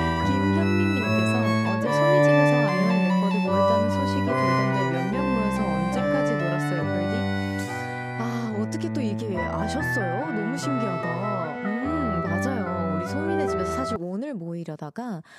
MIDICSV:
0, 0, Header, 1, 5, 480
1, 0, Start_track
1, 0, Key_signature, 1, "major"
1, 0, Tempo, 821918
1, 1086, Time_signature, 3, 2, 24, 8
1, 3482, Tempo, 853485
1, 5402, Tempo, 817439
1, 5405, Key_signature, 1, "minor"
1, 8094, End_track
2, 0, Start_track
2, 0, Title_t, "Violin"
2, 0, Program_c, 0, 40
2, 0, Note_on_c, 0, 83, 127
2, 358, Note_off_c, 0, 83, 0
2, 369, Note_on_c, 0, 88, 127
2, 837, Note_off_c, 0, 88, 0
2, 849, Note_on_c, 0, 85, 115
2, 965, Note_off_c, 0, 85, 0
2, 968, Note_on_c, 0, 81, 107
2, 1015, Note_off_c, 0, 81, 0
2, 1084, Note_on_c, 0, 83, 126
2, 1319, Note_off_c, 0, 83, 0
2, 1327, Note_on_c, 0, 81, 127
2, 1563, Note_on_c, 0, 84, 122
2, 1572, Note_off_c, 0, 81, 0
2, 1690, Note_on_c, 0, 81, 116
2, 1699, Note_off_c, 0, 84, 0
2, 1808, Note_on_c, 0, 83, 118
2, 1817, Note_off_c, 0, 81, 0
2, 1929, Note_on_c, 0, 81, 117
2, 1938, Note_off_c, 0, 83, 0
2, 2040, Note_off_c, 0, 81, 0
2, 2044, Note_on_c, 0, 83, 123
2, 2275, Note_off_c, 0, 83, 0
2, 2283, Note_on_c, 0, 83, 113
2, 2516, Note_off_c, 0, 83, 0
2, 2523, Note_on_c, 0, 84, 118
2, 2756, Note_off_c, 0, 84, 0
2, 2760, Note_on_c, 0, 83, 115
2, 2877, Note_off_c, 0, 83, 0
2, 2884, Note_on_c, 0, 79, 101
2, 2999, Note_off_c, 0, 79, 0
2, 3005, Note_on_c, 0, 81, 103
2, 3246, Note_on_c, 0, 79, 103
2, 3255, Note_off_c, 0, 81, 0
2, 3486, Note_on_c, 0, 74, 101
2, 3494, Note_off_c, 0, 79, 0
2, 3725, Note_on_c, 0, 76, 94
2, 3734, Note_off_c, 0, 74, 0
2, 3843, Note_off_c, 0, 76, 0
2, 3846, Note_on_c, 0, 78, 89
2, 3964, Note_off_c, 0, 78, 0
2, 3971, Note_on_c, 0, 78, 109
2, 4453, Note_on_c, 0, 79, 83
2, 4462, Note_off_c, 0, 78, 0
2, 4932, Note_off_c, 0, 79, 0
2, 5892, Note_on_c, 0, 69, 84
2, 6854, Note_on_c, 0, 67, 62
2, 6863, Note_off_c, 0, 69, 0
2, 7330, Note_on_c, 0, 71, 73
2, 7338, Note_off_c, 0, 67, 0
2, 7809, Note_on_c, 0, 69, 68
2, 7818, Note_off_c, 0, 71, 0
2, 8047, Note_off_c, 0, 69, 0
2, 8054, Note_on_c, 0, 67, 61
2, 8094, Note_off_c, 0, 67, 0
2, 8094, End_track
3, 0, Start_track
3, 0, Title_t, "Oboe"
3, 0, Program_c, 1, 68
3, 0, Note_on_c, 1, 67, 107
3, 119, Note_on_c, 1, 71, 100
3, 128, Note_off_c, 1, 67, 0
3, 606, Note_on_c, 1, 73, 109
3, 615, Note_off_c, 1, 71, 0
3, 1083, Note_off_c, 1, 73, 0
3, 1086, Note_on_c, 1, 74, 121
3, 1863, Note_off_c, 1, 74, 0
3, 2039, Note_on_c, 1, 71, 108
3, 2974, Note_off_c, 1, 71, 0
3, 2996, Note_on_c, 1, 72, 94
3, 3474, Note_off_c, 1, 72, 0
3, 3481, Note_on_c, 1, 69, 92
3, 3953, Note_off_c, 1, 69, 0
3, 3964, Note_on_c, 1, 71, 91
3, 5145, Note_off_c, 1, 71, 0
3, 5399, Note_on_c, 1, 83, 99
3, 5455, Note_off_c, 1, 83, 0
3, 5527, Note_on_c, 1, 79, 77
3, 5644, Note_off_c, 1, 79, 0
3, 5647, Note_on_c, 1, 81, 93
3, 5766, Note_off_c, 1, 81, 0
3, 5770, Note_on_c, 1, 79, 81
3, 5885, Note_off_c, 1, 79, 0
3, 5889, Note_on_c, 1, 78, 93
3, 6125, Note_off_c, 1, 78, 0
3, 6135, Note_on_c, 1, 76, 89
3, 6369, Note_off_c, 1, 76, 0
3, 6373, Note_on_c, 1, 75, 91
3, 6427, Note_off_c, 1, 75, 0
3, 6491, Note_on_c, 1, 76, 90
3, 6614, Note_on_c, 1, 78, 80
3, 6623, Note_off_c, 1, 76, 0
3, 6737, Note_on_c, 1, 75, 82
3, 6745, Note_off_c, 1, 78, 0
3, 6855, Note_on_c, 1, 76, 90
3, 6864, Note_off_c, 1, 75, 0
3, 7097, Note_on_c, 1, 74, 87
3, 7105, Note_off_c, 1, 76, 0
3, 7212, Note_off_c, 1, 74, 0
3, 7216, Note_on_c, 1, 78, 85
3, 7334, Note_on_c, 1, 76, 84
3, 7343, Note_off_c, 1, 78, 0
3, 7569, Note_on_c, 1, 78, 87
3, 7577, Note_off_c, 1, 76, 0
3, 7689, Note_off_c, 1, 78, 0
3, 7692, Note_on_c, 1, 79, 86
3, 7804, Note_off_c, 1, 79, 0
3, 7808, Note_on_c, 1, 76, 98
3, 8094, Note_off_c, 1, 76, 0
3, 8094, End_track
4, 0, Start_track
4, 0, Title_t, "Lute"
4, 0, Program_c, 2, 24
4, 0, Note_on_c, 2, 40, 72
4, 0, Note_on_c, 2, 64, 70
4, 0, Note_on_c, 2, 67, 70
4, 0, Note_on_c, 2, 71, 66
4, 104, Note_off_c, 2, 40, 0
4, 128, Note_on_c, 2, 43, 82
4, 577, Note_off_c, 2, 64, 0
4, 580, Note_off_c, 2, 67, 0
4, 584, Note_off_c, 2, 71, 0
4, 587, Note_on_c, 2, 64, 70
4, 589, Note_off_c, 2, 43, 0
4, 596, Note_on_c, 2, 67, 67
4, 603, Note_off_c, 2, 67, 0
4, 605, Note_on_c, 2, 73, 69
4, 612, Note_on_c, 2, 45, 76
4, 1059, Note_off_c, 2, 64, 0
4, 1062, Note_on_c, 2, 62, 71
4, 1063, Note_off_c, 2, 45, 0
4, 1068, Note_off_c, 2, 73, 0
4, 1070, Note_on_c, 2, 66, 70
4, 1079, Note_on_c, 2, 72, 72
4, 1088, Note_on_c, 2, 50, 77
4, 1542, Note_off_c, 2, 50, 0
4, 1566, Note_on_c, 2, 54, 76
4, 2006, Note_off_c, 2, 62, 0
4, 2009, Note_off_c, 2, 66, 0
4, 2014, Note_off_c, 2, 72, 0
4, 2015, Note_on_c, 2, 62, 66
4, 2018, Note_off_c, 2, 54, 0
4, 2025, Note_on_c, 2, 67, 69
4, 2032, Note_on_c, 2, 74, 66
4, 2043, Note_on_c, 2, 43, 77
4, 2489, Note_off_c, 2, 62, 0
4, 2491, Note_on_c, 2, 64, 70
4, 2492, Note_off_c, 2, 67, 0
4, 2496, Note_off_c, 2, 43, 0
4, 2499, Note_on_c, 2, 67, 66
4, 2500, Note_off_c, 2, 74, 0
4, 2508, Note_on_c, 2, 72, 68
4, 2518, Note_on_c, 2, 48, 74
4, 2975, Note_off_c, 2, 48, 0
4, 3448, Note_off_c, 2, 64, 0
4, 3451, Note_off_c, 2, 67, 0
4, 3456, Note_off_c, 2, 72, 0
4, 3458, Note_on_c, 2, 62, 62
4, 3468, Note_on_c, 2, 66, 61
4, 3476, Note_on_c, 2, 72, 61
4, 3486, Note_on_c, 2, 50, 64
4, 3934, Note_off_c, 2, 62, 0
4, 3938, Note_off_c, 2, 66, 0
4, 3940, Note_on_c, 2, 62, 58
4, 3943, Note_off_c, 2, 50, 0
4, 3946, Note_off_c, 2, 72, 0
4, 3951, Note_on_c, 2, 67, 57
4, 3956, Note_off_c, 2, 67, 0
4, 3958, Note_on_c, 2, 71, 60
4, 3967, Note_on_c, 2, 43, 65
4, 4424, Note_off_c, 2, 43, 0
4, 4442, Note_on_c, 2, 47, 64
4, 4893, Note_off_c, 2, 62, 0
4, 4904, Note_off_c, 2, 47, 0
4, 4929, Note_on_c, 2, 45, 65
4, 5379, Note_off_c, 2, 71, 0
4, 5382, Note_on_c, 2, 64, 55
4, 5383, Note_off_c, 2, 45, 0
4, 5390, Note_on_c, 2, 67, 54
4, 5397, Note_off_c, 2, 67, 0
4, 5399, Note_on_c, 2, 71, 53
4, 5407, Note_on_c, 2, 40, 63
4, 5626, Note_off_c, 2, 40, 0
4, 5653, Note_on_c, 2, 47, 58
4, 5869, Note_off_c, 2, 47, 0
4, 5896, Note_on_c, 2, 52, 60
4, 6110, Note_off_c, 2, 52, 0
4, 6138, Note_on_c, 2, 48, 60
4, 6337, Note_off_c, 2, 64, 0
4, 6345, Note_off_c, 2, 71, 0
4, 6352, Note_off_c, 2, 48, 0
4, 6353, Note_on_c, 2, 66, 51
4, 6364, Note_on_c, 2, 69, 51
4, 6370, Note_off_c, 2, 69, 0
4, 6373, Note_on_c, 2, 71, 52
4, 6379, Note_on_c, 2, 47, 57
4, 6593, Note_off_c, 2, 47, 0
4, 6618, Note_on_c, 2, 59, 59
4, 6830, Note_off_c, 2, 66, 0
4, 6833, Note_off_c, 2, 59, 0
4, 6833, Note_on_c, 2, 67, 51
4, 6834, Note_off_c, 2, 71, 0
4, 6841, Note_on_c, 2, 71, 52
4, 6859, Note_on_c, 2, 40, 60
4, 7072, Note_off_c, 2, 40, 0
4, 7099, Note_on_c, 2, 43, 58
4, 7311, Note_off_c, 2, 43, 0
4, 7337, Note_on_c, 2, 42, 60
4, 7549, Note_off_c, 2, 42, 0
4, 7575, Note_on_c, 2, 43, 55
4, 7788, Note_off_c, 2, 43, 0
4, 7810, Note_on_c, 2, 40, 54
4, 8024, Note_off_c, 2, 40, 0
4, 8052, Note_on_c, 2, 42, 54
4, 8094, Note_off_c, 2, 42, 0
4, 8094, Note_off_c, 2, 67, 0
4, 8094, Note_off_c, 2, 71, 0
4, 8094, End_track
5, 0, Start_track
5, 0, Title_t, "Cello"
5, 0, Program_c, 3, 42
5, 0, Note_on_c, 3, 40, 103
5, 130, Note_on_c, 3, 43, 97
5, 139, Note_off_c, 3, 40, 0
5, 612, Note_off_c, 3, 43, 0
5, 615, Note_on_c, 3, 45, 100
5, 1078, Note_off_c, 3, 45, 0
5, 1093, Note_on_c, 3, 50, 99
5, 1558, Note_off_c, 3, 50, 0
5, 1569, Note_on_c, 3, 54, 97
5, 2034, Note_off_c, 3, 54, 0
5, 2045, Note_on_c, 3, 43, 89
5, 2511, Note_off_c, 3, 43, 0
5, 2523, Note_on_c, 3, 48, 100
5, 2992, Note_off_c, 3, 48, 0
5, 3001, Note_on_c, 3, 36, 92
5, 3486, Note_on_c, 3, 50, 82
5, 3495, Note_off_c, 3, 36, 0
5, 3966, Note_on_c, 3, 43, 80
5, 3975, Note_off_c, 3, 50, 0
5, 4442, Note_off_c, 3, 43, 0
5, 4445, Note_on_c, 3, 47, 82
5, 4918, Note_off_c, 3, 47, 0
5, 4927, Note_on_c, 3, 45, 76
5, 5395, Note_off_c, 3, 45, 0
5, 5407, Note_on_c, 3, 40, 77
5, 5650, Note_on_c, 3, 47, 70
5, 5659, Note_off_c, 3, 40, 0
5, 5892, Note_on_c, 3, 52, 73
5, 5901, Note_off_c, 3, 47, 0
5, 6127, Note_off_c, 3, 52, 0
5, 6130, Note_on_c, 3, 48, 68
5, 6367, Note_off_c, 3, 48, 0
5, 6374, Note_on_c, 3, 47, 68
5, 6609, Note_off_c, 3, 47, 0
5, 6613, Note_on_c, 3, 59, 70
5, 6856, Note_on_c, 3, 40, 75
5, 6865, Note_off_c, 3, 59, 0
5, 7091, Note_off_c, 3, 40, 0
5, 7094, Note_on_c, 3, 43, 67
5, 7327, Note_off_c, 3, 43, 0
5, 7338, Note_on_c, 3, 42, 71
5, 7568, Note_off_c, 3, 42, 0
5, 7572, Note_on_c, 3, 43, 67
5, 7813, Note_on_c, 3, 40, 71
5, 7821, Note_off_c, 3, 43, 0
5, 8047, Note_off_c, 3, 40, 0
5, 8050, Note_on_c, 3, 42, 68
5, 8094, Note_off_c, 3, 42, 0
5, 8094, End_track
0, 0, End_of_file